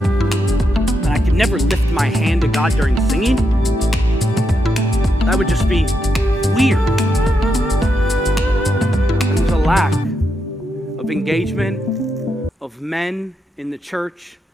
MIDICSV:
0, 0, Header, 1, 9, 480
1, 0, Start_track
1, 0, Key_signature, 0, "minor"
1, 0, Tempo, 555556
1, 1000, Time_signature, 4, 2, 24, 8
1, 10791, End_track
2, 0, Start_track
2, 0, Title_t, "Native American-style wooden flute"
2, 0, Program_c, 0, 77
2, 0, Note_on_c, 0, 67, 87
2, 731, Note_off_c, 0, 67, 0
2, 5322, Note_on_c, 0, 67, 88
2, 5767, Note_off_c, 0, 67, 0
2, 5791, Note_on_c, 0, 69, 104
2, 6721, Note_off_c, 0, 69, 0
2, 6736, Note_on_c, 0, 71, 116
2, 8393, Note_off_c, 0, 71, 0
2, 9161, Note_on_c, 0, 67, 81
2, 9647, Note_on_c, 0, 71, 84
2, 9660, Note_off_c, 0, 67, 0
2, 9685, Note_on_c, 0, 69, 91
2, 9693, Note_off_c, 0, 71, 0
2, 10125, Note_on_c, 0, 72, 93
2, 10138, Note_off_c, 0, 69, 0
2, 10599, Note_on_c, 0, 71, 98
2, 10612, Note_off_c, 0, 72, 0
2, 10791, Note_off_c, 0, 71, 0
2, 10791, End_track
3, 0, Start_track
3, 0, Title_t, "Synth texture"
3, 0, Program_c, 1, 99
3, 995, Note_on_c, 1, 62, 83
3, 995, Note_on_c, 1, 74, 79
3, 8666, Note_off_c, 1, 74, 0
3, 8668, Note_off_c, 1, 62, 0
3, 8677, Note_on_c, 1, 74, 81
3, 8678, Note_on_c, 1, 62, 77
3, 10791, Note_off_c, 1, 62, 0
3, 10791, Note_off_c, 1, 74, 0
3, 10791, End_track
4, 0, Start_track
4, 0, Title_t, "Synth stab"
4, 0, Program_c, 2, 62
4, 10001, Note_on_c, 2, 45, 70
4, 10008, Note_on_c, 2, 60, 60
4, 10017, Note_on_c, 2, 64, 63
4, 10024, Note_on_c, 2, 67, 63
4, 10035, Note_on_c, 2, 69, 71
4, 10791, Note_off_c, 2, 45, 0
4, 10791, Note_off_c, 2, 60, 0
4, 10791, Note_off_c, 2, 64, 0
4, 10791, Note_off_c, 2, 67, 0
4, 10791, Note_off_c, 2, 69, 0
4, 10791, End_track
5, 0, Start_track
5, 0, Title_t, "Ambient pad"
5, 0, Program_c, 3, 92
5, 0, Note_on_c, 3, 47, 75
5, 0, Note_on_c, 3, 53, 92
5, 0, Note_on_c, 3, 55, 88
5, 0, Note_on_c, 3, 62, 94
5, 0, Note_on_c, 3, 67, 95
5, 999, Note_off_c, 3, 47, 0
5, 999, Note_off_c, 3, 53, 0
5, 1006, Note_on_c, 3, 48, 77
5, 1851, Note_on_c, 3, 64, 93
5, 1956, Note_on_c, 3, 57, 85
5, 2551, Note_off_c, 3, 62, 0
5, 4840, Note_off_c, 3, 57, 0
5, 4843, Note_off_c, 3, 48, 0
5, 4843, Note_off_c, 3, 64, 0
5, 4847, Note_on_c, 3, 50, 90
5, 5209, Note_on_c, 3, 59, 72
5, 6360, Note_on_c, 3, 65, 92
5, 8678, Note_off_c, 3, 65, 0
5, 8682, Note_on_c, 3, 48, 85
5, 8683, Note_off_c, 3, 50, 0
5, 9008, Note_on_c, 3, 57, 77
5, 9878, Note_on_c, 3, 64, 72
5, 10218, Note_off_c, 3, 59, 0
5, 10791, Note_off_c, 3, 48, 0
5, 10791, Note_off_c, 3, 55, 0
5, 10791, Note_off_c, 3, 57, 0
5, 10791, Note_off_c, 3, 64, 0
5, 10791, Note_off_c, 3, 67, 0
5, 10791, End_track
6, 0, Start_track
6, 0, Title_t, "Synth pluck"
6, 0, Program_c, 4, 84
6, 43, Note_on_c, 4, 55, 83
6, 170, Note_off_c, 4, 55, 0
6, 178, Note_on_c, 4, 64, 98
6, 269, Note_off_c, 4, 64, 0
6, 279, Note_on_c, 4, 64, 77
6, 402, Note_off_c, 4, 64, 0
6, 655, Note_on_c, 4, 57, 104
6, 754, Note_off_c, 4, 57, 0
6, 758, Note_on_c, 4, 59, 92
6, 881, Note_off_c, 4, 59, 0
6, 997, Note_on_c, 4, 57, 83
6, 1128, Note_off_c, 4, 57, 0
6, 1854, Note_on_c, 4, 57, 77
6, 1954, Note_off_c, 4, 57, 0
6, 1954, Note_on_c, 4, 55, 83
6, 2086, Note_off_c, 4, 55, 0
6, 2087, Note_on_c, 4, 64, 95
6, 2190, Note_off_c, 4, 64, 0
6, 2191, Note_on_c, 4, 57, 75
6, 2558, Note_off_c, 4, 57, 0
6, 2568, Note_on_c, 4, 57, 102
6, 2670, Note_off_c, 4, 57, 0
6, 2674, Note_on_c, 4, 60, 76
6, 2806, Note_off_c, 4, 60, 0
6, 2918, Note_on_c, 4, 57, 84
6, 3048, Note_off_c, 4, 57, 0
6, 3778, Note_on_c, 4, 57, 80
6, 3875, Note_off_c, 4, 57, 0
6, 3881, Note_on_c, 4, 55, 78
6, 4010, Note_off_c, 4, 55, 0
6, 4022, Note_on_c, 4, 64, 103
6, 4118, Note_off_c, 4, 64, 0
6, 4127, Note_on_c, 4, 57, 77
6, 4486, Note_off_c, 4, 57, 0
6, 4502, Note_on_c, 4, 57, 105
6, 4597, Note_off_c, 4, 57, 0
6, 4600, Note_on_c, 4, 60, 76
6, 4729, Note_off_c, 4, 60, 0
6, 4841, Note_on_c, 4, 57, 90
6, 4969, Note_off_c, 4, 57, 0
6, 5696, Note_on_c, 4, 57, 77
6, 5795, Note_off_c, 4, 57, 0
6, 5802, Note_on_c, 4, 55, 84
6, 5930, Note_off_c, 4, 55, 0
6, 5938, Note_on_c, 4, 64, 101
6, 6035, Note_off_c, 4, 64, 0
6, 6042, Note_on_c, 4, 57, 75
6, 6403, Note_off_c, 4, 57, 0
6, 6414, Note_on_c, 4, 57, 99
6, 6513, Note_off_c, 4, 57, 0
6, 6522, Note_on_c, 4, 59, 78
6, 6650, Note_off_c, 4, 59, 0
6, 6756, Note_on_c, 4, 57, 89
6, 6887, Note_off_c, 4, 57, 0
6, 7614, Note_on_c, 4, 57, 78
6, 7713, Note_off_c, 4, 57, 0
6, 7717, Note_on_c, 4, 55, 82
6, 7848, Note_off_c, 4, 55, 0
6, 7856, Note_on_c, 4, 64, 95
6, 7954, Note_off_c, 4, 64, 0
6, 7958, Note_on_c, 4, 59, 78
6, 8088, Note_off_c, 4, 59, 0
6, 8092, Note_on_c, 4, 57, 70
6, 8185, Note_off_c, 4, 57, 0
6, 8195, Note_on_c, 4, 57, 79
6, 8327, Note_off_c, 4, 57, 0
6, 8336, Note_on_c, 4, 52, 81
6, 8434, Note_off_c, 4, 52, 0
6, 8440, Note_on_c, 4, 64, 78
6, 8569, Note_off_c, 4, 64, 0
6, 8574, Note_on_c, 4, 62, 73
6, 8674, Note_off_c, 4, 62, 0
6, 8678, Note_on_c, 4, 57, 79
6, 8808, Note_off_c, 4, 57, 0
6, 9534, Note_on_c, 4, 57, 71
6, 9634, Note_off_c, 4, 57, 0
6, 9637, Note_on_c, 4, 55, 75
6, 9768, Note_off_c, 4, 55, 0
6, 9776, Note_on_c, 4, 64, 96
6, 9875, Note_off_c, 4, 64, 0
6, 9883, Note_on_c, 4, 57, 72
6, 10244, Note_off_c, 4, 57, 0
6, 10259, Note_on_c, 4, 57, 93
6, 10356, Note_off_c, 4, 57, 0
6, 10363, Note_on_c, 4, 60, 67
6, 10491, Note_off_c, 4, 60, 0
6, 10603, Note_on_c, 4, 57, 81
6, 10730, Note_off_c, 4, 57, 0
6, 10791, End_track
7, 0, Start_track
7, 0, Title_t, "Analog synth bass"
7, 0, Program_c, 5, 38
7, 0, Note_on_c, 5, 43, 73
7, 90, Note_off_c, 5, 43, 0
7, 171, Note_on_c, 5, 43, 88
7, 414, Note_on_c, 5, 29, 97
7, 427, Note_off_c, 5, 43, 0
7, 826, Note_off_c, 5, 29, 0
7, 896, Note_on_c, 5, 31, 80
7, 967, Note_off_c, 5, 31, 0
7, 998, Note_on_c, 5, 33, 89
7, 1306, Note_off_c, 5, 33, 0
7, 1375, Note_on_c, 5, 33, 74
7, 1667, Note_off_c, 5, 33, 0
7, 1718, Note_on_c, 5, 45, 97
7, 1812, Note_off_c, 5, 45, 0
7, 1852, Note_on_c, 5, 45, 81
7, 2008, Note_off_c, 5, 45, 0
7, 2091, Note_on_c, 5, 45, 85
7, 2330, Note_on_c, 5, 31, 104
7, 2342, Note_off_c, 5, 45, 0
7, 2744, Note_off_c, 5, 31, 0
7, 2813, Note_on_c, 5, 33, 80
7, 2886, Note_off_c, 5, 33, 0
7, 2918, Note_on_c, 5, 33, 89
7, 3226, Note_off_c, 5, 33, 0
7, 3293, Note_on_c, 5, 33, 76
7, 3586, Note_off_c, 5, 33, 0
7, 3637, Note_on_c, 5, 45, 99
7, 3732, Note_off_c, 5, 45, 0
7, 3774, Note_on_c, 5, 45, 80
7, 3929, Note_off_c, 5, 45, 0
7, 4014, Note_on_c, 5, 45, 90
7, 4253, Note_on_c, 5, 31, 96
7, 4266, Note_off_c, 5, 45, 0
7, 4666, Note_off_c, 5, 31, 0
7, 4734, Note_on_c, 5, 33, 87
7, 4806, Note_off_c, 5, 33, 0
7, 4837, Note_on_c, 5, 31, 92
7, 5146, Note_off_c, 5, 31, 0
7, 5218, Note_on_c, 5, 31, 76
7, 5508, Note_off_c, 5, 31, 0
7, 5560, Note_on_c, 5, 43, 97
7, 5653, Note_off_c, 5, 43, 0
7, 5697, Note_on_c, 5, 43, 76
7, 5850, Note_off_c, 5, 43, 0
7, 5937, Note_on_c, 5, 43, 85
7, 6175, Note_on_c, 5, 29, 102
7, 6188, Note_off_c, 5, 43, 0
7, 6587, Note_off_c, 5, 29, 0
7, 6655, Note_on_c, 5, 31, 84
7, 6726, Note_off_c, 5, 31, 0
7, 6754, Note_on_c, 5, 31, 88
7, 7064, Note_off_c, 5, 31, 0
7, 7134, Note_on_c, 5, 31, 74
7, 7426, Note_off_c, 5, 31, 0
7, 7481, Note_on_c, 5, 43, 106
7, 7573, Note_off_c, 5, 43, 0
7, 7616, Note_on_c, 5, 43, 74
7, 7770, Note_off_c, 5, 43, 0
7, 7855, Note_on_c, 5, 43, 91
7, 8096, Note_on_c, 5, 29, 97
7, 8109, Note_off_c, 5, 43, 0
7, 8430, Note_off_c, 5, 29, 0
7, 8436, Note_on_c, 5, 43, 106
7, 8612, Note_off_c, 5, 43, 0
7, 10791, End_track
8, 0, Start_track
8, 0, Title_t, "Udu"
8, 40, Note_on_c, 9, 64, 87
8, 126, Note_off_c, 9, 64, 0
8, 1131, Note_on_c, 9, 64, 90
8, 1218, Note_off_c, 9, 64, 0
8, 3057, Note_on_c, 9, 64, 82
8, 3143, Note_off_c, 9, 64, 0
8, 3878, Note_on_c, 9, 64, 90
8, 3964, Note_off_c, 9, 64, 0
8, 4979, Note_on_c, 9, 64, 82
8, 5065, Note_off_c, 9, 64, 0
8, 6892, Note_on_c, 9, 64, 90
8, 6979, Note_off_c, 9, 64, 0
8, 7714, Note_on_c, 9, 64, 82
8, 7800, Note_off_c, 9, 64, 0
8, 8814, Note_on_c, 9, 64, 79
8, 8900, Note_off_c, 9, 64, 0
8, 9883, Note_on_c, 9, 64, 69
8, 9970, Note_off_c, 9, 64, 0
8, 10740, Note_on_c, 9, 64, 90
8, 10791, Note_off_c, 9, 64, 0
8, 10791, End_track
9, 0, Start_track
9, 0, Title_t, "Drums"
9, 37, Note_on_c, 9, 36, 94
9, 39, Note_on_c, 9, 82, 32
9, 123, Note_off_c, 9, 36, 0
9, 125, Note_off_c, 9, 82, 0
9, 273, Note_on_c, 9, 26, 65
9, 276, Note_on_c, 9, 82, 73
9, 359, Note_off_c, 9, 26, 0
9, 363, Note_off_c, 9, 82, 0
9, 413, Note_on_c, 9, 82, 42
9, 499, Note_off_c, 9, 82, 0
9, 518, Note_on_c, 9, 36, 108
9, 518, Note_on_c, 9, 82, 32
9, 604, Note_off_c, 9, 36, 0
9, 604, Note_off_c, 9, 82, 0
9, 758, Note_on_c, 9, 82, 73
9, 844, Note_off_c, 9, 82, 0
9, 890, Note_on_c, 9, 45, 71
9, 894, Note_on_c, 9, 82, 43
9, 977, Note_off_c, 9, 45, 0
9, 981, Note_off_c, 9, 82, 0
9, 998, Note_on_c, 9, 36, 95
9, 999, Note_on_c, 9, 82, 32
9, 1085, Note_off_c, 9, 36, 0
9, 1086, Note_off_c, 9, 82, 0
9, 1241, Note_on_c, 9, 82, 75
9, 1328, Note_off_c, 9, 82, 0
9, 1375, Note_on_c, 9, 82, 45
9, 1462, Note_off_c, 9, 82, 0
9, 1474, Note_on_c, 9, 26, 68
9, 1478, Note_on_c, 9, 36, 92
9, 1478, Note_on_c, 9, 82, 32
9, 1561, Note_off_c, 9, 26, 0
9, 1564, Note_off_c, 9, 82, 0
9, 1565, Note_off_c, 9, 36, 0
9, 1720, Note_on_c, 9, 82, 76
9, 1806, Note_off_c, 9, 82, 0
9, 1856, Note_on_c, 9, 82, 42
9, 1943, Note_off_c, 9, 82, 0
9, 1958, Note_on_c, 9, 36, 91
9, 1959, Note_on_c, 9, 82, 32
9, 2045, Note_off_c, 9, 36, 0
9, 2046, Note_off_c, 9, 82, 0
9, 2091, Note_on_c, 9, 45, 61
9, 2177, Note_off_c, 9, 45, 0
9, 2197, Note_on_c, 9, 26, 69
9, 2201, Note_on_c, 9, 82, 72
9, 2283, Note_off_c, 9, 26, 0
9, 2287, Note_off_c, 9, 82, 0
9, 2335, Note_on_c, 9, 82, 45
9, 2421, Note_off_c, 9, 82, 0
9, 2436, Note_on_c, 9, 82, 31
9, 2438, Note_on_c, 9, 36, 106
9, 2523, Note_off_c, 9, 82, 0
9, 2525, Note_off_c, 9, 36, 0
9, 2677, Note_on_c, 9, 82, 76
9, 2763, Note_off_c, 9, 82, 0
9, 2812, Note_on_c, 9, 82, 45
9, 2899, Note_off_c, 9, 82, 0
9, 2916, Note_on_c, 9, 82, 29
9, 2918, Note_on_c, 9, 36, 90
9, 3002, Note_off_c, 9, 82, 0
9, 3005, Note_off_c, 9, 36, 0
9, 3157, Note_on_c, 9, 82, 68
9, 3243, Note_off_c, 9, 82, 0
9, 3295, Note_on_c, 9, 82, 41
9, 3381, Note_off_c, 9, 82, 0
9, 3394, Note_on_c, 9, 26, 73
9, 3398, Note_on_c, 9, 36, 88
9, 3398, Note_on_c, 9, 82, 32
9, 3480, Note_off_c, 9, 26, 0
9, 3484, Note_off_c, 9, 82, 0
9, 3485, Note_off_c, 9, 36, 0
9, 3640, Note_on_c, 9, 82, 72
9, 3727, Note_off_c, 9, 82, 0
9, 3772, Note_on_c, 9, 45, 62
9, 3775, Note_on_c, 9, 82, 45
9, 3858, Note_off_c, 9, 45, 0
9, 3862, Note_off_c, 9, 82, 0
9, 3878, Note_on_c, 9, 36, 96
9, 3880, Note_on_c, 9, 82, 31
9, 3964, Note_off_c, 9, 36, 0
9, 3966, Note_off_c, 9, 82, 0
9, 4115, Note_on_c, 9, 26, 67
9, 4119, Note_on_c, 9, 82, 66
9, 4202, Note_off_c, 9, 26, 0
9, 4205, Note_off_c, 9, 82, 0
9, 4257, Note_on_c, 9, 82, 42
9, 4344, Note_off_c, 9, 82, 0
9, 4357, Note_on_c, 9, 36, 99
9, 4360, Note_on_c, 9, 82, 31
9, 4444, Note_off_c, 9, 36, 0
9, 4446, Note_off_c, 9, 82, 0
9, 4600, Note_on_c, 9, 82, 72
9, 4687, Note_off_c, 9, 82, 0
9, 4736, Note_on_c, 9, 45, 78
9, 4740, Note_on_c, 9, 82, 40
9, 4822, Note_off_c, 9, 45, 0
9, 4826, Note_off_c, 9, 82, 0
9, 4838, Note_on_c, 9, 36, 97
9, 4843, Note_on_c, 9, 82, 30
9, 4925, Note_off_c, 9, 36, 0
9, 4929, Note_off_c, 9, 82, 0
9, 5080, Note_on_c, 9, 82, 73
9, 5166, Note_off_c, 9, 82, 0
9, 5218, Note_on_c, 9, 82, 42
9, 5304, Note_off_c, 9, 82, 0
9, 5316, Note_on_c, 9, 26, 69
9, 5318, Note_on_c, 9, 36, 88
9, 5320, Note_on_c, 9, 82, 30
9, 5403, Note_off_c, 9, 26, 0
9, 5404, Note_off_c, 9, 36, 0
9, 5407, Note_off_c, 9, 82, 0
9, 5559, Note_on_c, 9, 82, 72
9, 5646, Note_off_c, 9, 82, 0
9, 5695, Note_on_c, 9, 82, 42
9, 5782, Note_off_c, 9, 82, 0
9, 5798, Note_on_c, 9, 36, 89
9, 5799, Note_on_c, 9, 82, 30
9, 5884, Note_off_c, 9, 36, 0
9, 5886, Note_off_c, 9, 82, 0
9, 5931, Note_on_c, 9, 45, 61
9, 6018, Note_off_c, 9, 45, 0
9, 6034, Note_on_c, 9, 26, 71
9, 6038, Note_on_c, 9, 82, 66
9, 6120, Note_off_c, 9, 26, 0
9, 6124, Note_off_c, 9, 82, 0
9, 6176, Note_on_c, 9, 82, 43
9, 6263, Note_off_c, 9, 82, 0
9, 6277, Note_on_c, 9, 36, 103
9, 6279, Note_on_c, 9, 82, 30
9, 6364, Note_off_c, 9, 36, 0
9, 6365, Note_off_c, 9, 82, 0
9, 6519, Note_on_c, 9, 82, 69
9, 6605, Note_off_c, 9, 82, 0
9, 6654, Note_on_c, 9, 82, 40
9, 6740, Note_off_c, 9, 82, 0
9, 6756, Note_on_c, 9, 36, 93
9, 6759, Note_on_c, 9, 82, 29
9, 6842, Note_off_c, 9, 36, 0
9, 6846, Note_off_c, 9, 82, 0
9, 6999, Note_on_c, 9, 82, 74
9, 7085, Note_off_c, 9, 82, 0
9, 7133, Note_on_c, 9, 82, 43
9, 7220, Note_off_c, 9, 82, 0
9, 7233, Note_on_c, 9, 26, 80
9, 7235, Note_on_c, 9, 36, 89
9, 7237, Note_on_c, 9, 82, 29
9, 7320, Note_off_c, 9, 26, 0
9, 7322, Note_off_c, 9, 36, 0
9, 7324, Note_off_c, 9, 82, 0
9, 7478, Note_on_c, 9, 82, 75
9, 7564, Note_off_c, 9, 82, 0
9, 7612, Note_on_c, 9, 45, 61
9, 7616, Note_on_c, 9, 82, 40
9, 7698, Note_off_c, 9, 45, 0
9, 7702, Note_off_c, 9, 82, 0
9, 7716, Note_on_c, 9, 36, 96
9, 7718, Note_on_c, 9, 82, 29
9, 7802, Note_off_c, 9, 36, 0
9, 7805, Note_off_c, 9, 82, 0
9, 7955, Note_on_c, 9, 26, 75
9, 7959, Note_on_c, 9, 82, 69
9, 8041, Note_off_c, 9, 26, 0
9, 8045, Note_off_c, 9, 82, 0
9, 8094, Note_on_c, 9, 82, 44
9, 8180, Note_off_c, 9, 82, 0
9, 8195, Note_on_c, 9, 36, 98
9, 8200, Note_on_c, 9, 82, 32
9, 8282, Note_off_c, 9, 36, 0
9, 8286, Note_off_c, 9, 82, 0
9, 8439, Note_on_c, 9, 82, 72
9, 8525, Note_off_c, 9, 82, 0
9, 8570, Note_on_c, 9, 45, 82
9, 8574, Note_on_c, 9, 82, 44
9, 8656, Note_off_c, 9, 45, 0
9, 8660, Note_off_c, 9, 82, 0
9, 8919, Note_on_c, 9, 82, 70
9, 9005, Note_off_c, 9, 82, 0
9, 9056, Note_on_c, 9, 82, 41
9, 9142, Note_off_c, 9, 82, 0
9, 9159, Note_on_c, 9, 26, 69
9, 9245, Note_off_c, 9, 26, 0
9, 9400, Note_on_c, 9, 82, 68
9, 9487, Note_off_c, 9, 82, 0
9, 9536, Note_on_c, 9, 82, 38
9, 9622, Note_off_c, 9, 82, 0
9, 9641, Note_on_c, 9, 82, 28
9, 9727, Note_off_c, 9, 82, 0
9, 9773, Note_on_c, 9, 45, 51
9, 9859, Note_off_c, 9, 45, 0
9, 9880, Note_on_c, 9, 26, 65
9, 9966, Note_off_c, 9, 26, 0
9, 10021, Note_on_c, 9, 82, 37
9, 10107, Note_off_c, 9, 82, 0
9, 10127, Note_on_c, 9, 82, 28
9, 10213, Note_off_c, 9, 82, 0
9, 10363, Note_on_c, 9, 82, 67
9, 10449, Note_off_c, 9, 82, 0
9, 10501, Note_on_c, 9, 82, 38
9, 10588, Note_off_c, 9, 82, 0
9, 10606, Note_on_c, 9, 82, 29
9, 10692, Note_off_c, 9, 82, 0
9, 10791, End_track
0, 0, End_of_file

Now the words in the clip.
And I could never lift my hand to God during singing. That would just be weird. And there's a lack of engagement of men in the church